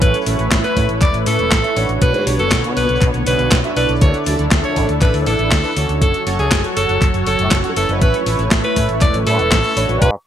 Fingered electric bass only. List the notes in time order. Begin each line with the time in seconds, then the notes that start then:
0.02 A1
0.27 A1
0.39 A1
0.52 A1
0.77 A2
0.89 A1
1.02 E1
1.14 A1
1.27 A2
1.39 E1
1.52 A1
1.77 A1
1.89 A1
2.02 B1
2.27 B1
2.39 F#1
2.52 B1
2.77 B1
2.89 B1
3.02 B1
3.14 B1
3.27 B1
3.39 B1
3.52 B1
3.76 B1
3.89 B1
4.02 D2
4.27 D2
4.39 D2
4.52 D2
4.77 A1
4.89 D2
5.02 A1
5.14 D2
5.27 A1
5.39 A1
5.52 D2
5.77 D2
5.89 D2
6.02 F#1
6.27 F#1
6.39 C#2
6.52 F#1
6.77 F#1
6.89 F#1
7.02 F#1
7.14 F#1
7.27 F#1
7.39 F#1
7.52 F#1
7.77 F#1
7.89 F#1
8.02 A1
8.26 A1
8.39 A1
8.52 A1
8.77 A2
8.89 A1
9.02 E1
9.14 A1
9.26 A2
9.39 E1
9.52 A1
9.77 A1
9.89 A1
10.02 B1